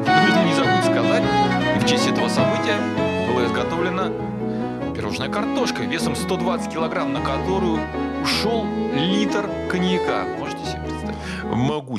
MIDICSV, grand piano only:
0, 0, Header, 1, 2, 480
1, 0, Start_track
1, 0, Key_signature, 4, "major"
1, 0, Tempo, 388853
1, 65, Time_signature, 6, 3, 24, 8
1, 2946, Tempo, 400802
1, 7266, Tempo, 387097
1, 14411, End_track
2, 0, Start_track
2, 0, Title_t, "Grand piano"
2, 0, Program_c, 0, 0
2, 0, Control_c, 0, 64, 127
2, 86, Note_on_c, 0, 45, 92
2, 91, Control_c, 0, 64, 0
2, 276, Control_c, 0, 64, 127
2, 308, Note_off_c, 0, 45, 0
2, 317, Note_on_c, 0, 57, 69
2, 319, Note_on_c, 0, 61, 64
2, 327, Note_on_c, 0, 64, 83
2, 526, Note_off_c, 0, 57, 0
2, 527, Note_off_c, 0, 61, 0
2, 531, Note_off_c, 0, 64, 0
2, 544, Note_on_c, 0, 57, 61
2, 551, Note_on_c, 0, 64, 69
2, 553, Note_on_c, 0, 61, 64
2, 757, Note_off_c, 0, 57, 0
2, 761, Note_off_c, 0, 64, 0
2, 762, Note_off_c, 0, 61, 0
2, 790, Note_on_c, 0, 46, 93
2, 805, Control_c, 0, 64, 0
2, 979, Control_c, 0, 64, 127
2, 1017, Note_off_c, 0, 46, 0
2, 1036, Note_on_c, 0, 55, 62
2, 1038, Note_on_c, 0, 61, 72
2, 1051, Note_on_c, 0, 64, 74
2, 1245, Note_off_c, 0, 55, 0
2, 1246, Note_off_c, 0, 61, 0
2, 1253, Note_off_c, 0, 64, 0
2, 1269, Note_on_c, 0, 55, 69
2, 1272, Note_on_c, 0, 61, 71
2, 1273, Note_on_c, 0, 64, 79
2, 1480, Note_off_c, 0, 55, 0
2, 1482, Note_off_c, 0, 61, 0
2, 1483, Note_off_c, 0, 64, 0
2, 1517, Note_on_c, 0, 35, 94
2, 1522, Control_c, 0, 64, 0
2, 1703, Control_c, 0, 64, 127
2, 1740, Note_off_c, 0, 35, 0
2, 1741, Note_on_c, 0, 54, 73
2, 1749, Note_on_c, 0, 59, 68
2, 1755, Note_on_c, 0, 66, 75
2, 1955, Note_off_c, 0, 54, 0
2, 1960, Note_off_c, 0, 59, 0
2, 1963, Note_off_c, 0, 66, 0
2, 1998, Note_on_c, 0, 54, 61
2, 2001, Note_on_c, 0, 66, 65
2, 2003, Note_on_c, 0, 59, 67
2, 2205, Note_off_c, 0, 54, 0
2, 2207, Note_off_c, 0, 66, 0
2, 2208, Note_off_c, 0, 59, 0
2, 2229, Note_on_c, 0, 45, 95
2, 2242, Control_c, 0, 64, 0
2, 2417, Control_c, 0, 64, 127
2, 2457, Note_on_c, 0, 54, 65
2, 2458, Note_off_c, 0, 45, 0
2, 2466, Note_on_c, 0, 63, 74
2, 2470, Note_on_c, 0, 59, 63
2, 2677, Note_off_c, 0, 54, 0
2, 2682, Note_off_c, 0, 63, 0
2, 2684, Note_off_c, 0, 59, 0
2, 2704, Note_on_c, 0, 59, 70
2, 2705, Note_on_c, 0, 54, 70
2, 2717, Note_on_c, 0, 63, 74
2, 2923, Note_off_c, 0, 59, 0
2, 2924, Note_off_c, 0, 54, 0
2, 2930, Note_off_c, 0, 63, 0
2, 2946, Note_on_c, 0, 44, 88
2, 2972, Control_c, 0, 64, 0
2, 3171, Control_c, 0, 64, 127
2, 3176, Note_off_c, 0, 44, 0
2, 3183, Note_on_c, 0, 56, 61
2, 3196, Note_on_c, 0, 59, 63
2, 3196, Note_on_c, 0, 64, 68
2, 3398, Note_off_c, 0, 56, 0
2, 3405, Note_off_c, 0, 59, 0
2, 3405, Note_off_c, 0, 64, 0
2, 3428, Note_on_c, 0, 56, 47
2, 3438, Note_on_c, 0, 59, 55
2, 3442, Note_on_c, 0, 64, 57
2, 3641, Note_off_c, 0, 56, 0
2, 3646, Note_off_c, 0, 59, 0
2, 3649, Note_off_c, 0, 64, 0
2, 3649, Note_on_c, 0, 42, 75
2, 3683, Control_c, 0, 64, 0
2, 3889, Note_off_c, 0, 42, 0
2, 3896, Note_on_c, 0, 57, 52
2, 3905, Note_on_c, 0, 61, 51
2, 3907, Note_on_c, 0, 66, 52
2, 3920, Control_c, 0, 64, 127
2, 4117, Note_off_c, 0, 57, 0
2, 4122, Note_off_c, 0, 61, 0
2, 4123, Note_off_c, 0, 66, 0
2, 4135, Note_on_c, 0, 57, 52
2, 4142, Note_on_c, 0, 61, 56
2, 4149, Note_on_c, 0, 66, 61
2, 4359, Note_off_c, 0, 57, 0
2, 4363, Note_off_c, 0, 61, 0
2, 4367, Note_off_c, 0, 66, 0
2, 4384, Note_on_c, 0, 35, 65
2, 4415, Control_c, 0, 64, 0
2, 4623, Note_off_c, 0, 35, 0
2, 4625, Note_on_c, 0, 59, 51
2, 4627, Note_on_c, 0, 64, 54
2, 4636, Note_on_c, 0, 68, 54
2, 4639, Control_c, 0, 64, 127
2, 4839, Note_off_c, 0, 59, 0
2, 4848, Note_off_c, 0, 64, 0
2, 4854, Note_off_c, 0, 68, 0
2, 4857, Note_on_c, 0, 59, 46
2, 4866, Note_on_c, 0, 64, 43
2, 4872, Note_on_c, 0, 68, 51
2, 5085, Note_off_c, 0, 59, 0
2, 5090, Note_off_c, 0, 64, 0
2, 5093, Note_off_c, 0, 68, 0
2, 5111, Note_on_c, 0, 35, 62
2, 5144, Control_c, 0, 64, 0
2, 5352, Note_off_c, 0, 35, 0
2, 5353, Note_on_c, 0, 59, 50
2, 5361, Note_on_c, 0, 66, 50
2, 5365, Note_on_c, 0, 63, 50
2, 5389, Control_c, 0, 64, 127
2, 5576, Note_off_c, 0, 59, 0
2, 5584, Note_off_c, 0, 66, 0
2, 5586, Note_off_c, 0, 63, 0
2, 5594, Note_on_c, 0, 59, 51
2, 5609, Note_on_c, 0, 63, 53
2, 5610, Note_on_c, 0, 66, 58
2, 5819, Note_off_c, 0, 59, 0
2, 5827, Note_off_c, 0, 63, 0
2, 5828, Note_off_c, 0, 66, 0
2, 5850, Note_on_c, 0, 40, 62
2, 5874, Control_c, 0, 64, 0
2, 6081, Note_off_c, 0, 40, 0
2, 6089, Note_on_c, 0, 59, 49
2, 6090, Note_on_c, 0, 64, 45
2, 6095, Note_on_c, 0, 68, 50
2, 6112, Control_c, 0, 64, 127
2, 6750, Note_off_c, 0, 59, 0
2, 6750, Note_off_c, 0, 64, 0
2, 6753, Note_off_c, 0, 68, 0
2, 6804, Note_on_c, 0, 59, 42
2, 6807, Note_on_c, 0, 64, 43
2, 6815, Note_on_c, 0, 68, 47
2, 7224, Note_off_c, 0, 59, 0
2, 7226, Note_off_c, 0, 64, 0
2, 7230, Note_off_c, 0, 68, 0
2, 7267, Note_on_c, 0, 40, 62
2, 7290, Control_c, 0, 64, 0
2, 7502, Note_off_c, 0, 40, 0
2, 7515, Note_on_c, 0, 61, 47
2, 7518, Control_c, 0, 64, 127
2, 7519, Note_on_c, 0, 66, 51
2, 8189, Note_off_c, 0, 61, 0
2, 8190, Note_off_c, 0, 66, 0
2, 8238, Note_on_c, 0, 61, 44
2, 8238, Note_on_c, 0, 66, 47
2, 8671, Note_off_c, 0, 61, 0
2, 8671, Note_off_c, 0, 66, 0
2, 8711, Note_on_c, 0, 39, 69
2, 8741, Control_c, 0, 64, 0
2, 8940, Control_c, 0, 64, 127
2, 8948, Note_off_c, 0, 39, 0
2, 8955, Note_on_c, 0, 59, 48
2, 8960, Note_on_c, 0, 66, 49
2, 8963, Note_on_c, 0, 69, 49
2, 9626, Note_off_c, 0, 59, 0
2, 9629, Note_off_c, 0, 66, 0
2, 9630, Note_off_c, 0, 69, 0
2, 9674, Note_on_c, 0, 59, 47
2, 9678, Note_on_c, 0, 66, 48
2, 9686, Note_on_c, 0, 69, 48
2, 10103, Note_off_c, 0, 59, 0
2, 10105, Note_off_c, 0, 66, 0
2, 10110, Note_off_c, 0, 69, 0
2, 10148, Note_on_c, 0, 40, 65
2, 10176, Control_c, 0, 64, 0
2, 10355, Control_c, 0, 64, 127
2, 10382, Note_off_c, 0, 40, 0
2, 10403, Note_on_c, 0, 59, 44
2, 10404, Note_on_c, 0, 64, 45
2, 10409, Note_on_c, 0, 68, 50
2, 11062, Note_off_c, 0, 59, 0
2, 11062, Note_off_c, 0, 64, 0
2, 11065, Note_off_c, 0, 68, 0
2, 11106, Note_on_c, 0, 59, 49
2, 11111, Note_on_c, 0, 64, 47
2, 11115, Note_on_c, 0, 68, 46
2, 11536, Note_off_c, 0, 59, 0
2, 11538, Note_off_c, 0, 64, 0
2, 11540, Note_off_c, 0, 68, 0
2, 11587, Note_on_c, 0, 40, 60
2, 11606, Control_c, 0, 64, 0
2, 11790, Control_c, 0, 64, 127
2, 11813, Note_on_c, 0, 61, 44
2, 11817, Note_off_c, 0, 40, 0
2, 11821, Note_on_c, 0, 66, 45
2, 11825, Note_on_c, 0, 69, 52
2, 12484, Note_off_c, 0, 61, 0
2, 12488, Note_off_c, 0, 66, 0
2, 12490, Note_off_c, 0, 69, 0
2, 12545, Note_on_c, 0, 61, 42
2, 12547, Note_on_c, 0, 66, 44
2, 12553, Note_on_c, 0, 69, 44
2, 12976, Note_off_c, 0, 61, 0
2, 12977, Note_off_c, 0, 66, 0
2, 12980, Note_off_c, 0, 69, 0
2, 13018, Note_on_c, 0, 39, 51
2, 13044, Control_c, 0, 64, 0
2, 13235, Control_c, 0, 64, 127
2, 13253, Note_off_c, 0, 39, 0
2, 13256, Note_on_c, 0, 59, 39
2, 13258, Note_on_c, 0, 66, 36
2, 13265, Note_on_c, 0, 69, 41
2, 13933, Note_off_c, 0, 59, 0
2, 13934, Note_off_c, 0, 66, 0
2, 13937, Note_off_c, 0, 69, 0
2, 13998, Note_on_c, 0, 59, 33
2, 13999, Note_on_c, 0, 66, 33
2, 14007, Note_on_c, 0, 69, 41
2, 14411, Note_off_c, 0, 59, 0
2, 14411, Note_off_c, 0, 66, 0
2, 14411, Note_off_c, 0, 69, 0
2, 14411, End_track
0, 0, End_of_file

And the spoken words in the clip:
нужно не забыть сказать. И в честь этого события было изготовлено пирожная картошка весом 120 килограмм, на которую ушел литр коньяка. Можете себе представить? Могу